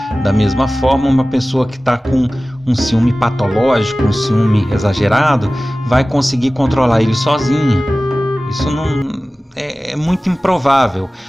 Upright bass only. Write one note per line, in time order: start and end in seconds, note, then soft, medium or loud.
0.11 0.91 C2 medium
1.08 1.88 C3 medium
2.04 2.84 C3 medium
3.03 3.42 C3 loud
3.51 3.91 C3 medium
3.99 4.78 C3 medium
4.97 5.36 C3 loud
5.45 5.85 C3 medium
5.93 6.72 C3 medium
6.90 7.30 C3 loud
7.39 7.79 C3 medium
7.88 8.67 C3 medium
8.84 9.02 C3 loud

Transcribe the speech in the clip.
Da mesma forma, uma pessoa que está com um ciúme patológico, um ciúme exagerado, vai conseguir controlar ele sozinha. Isso não é, é muito improvável.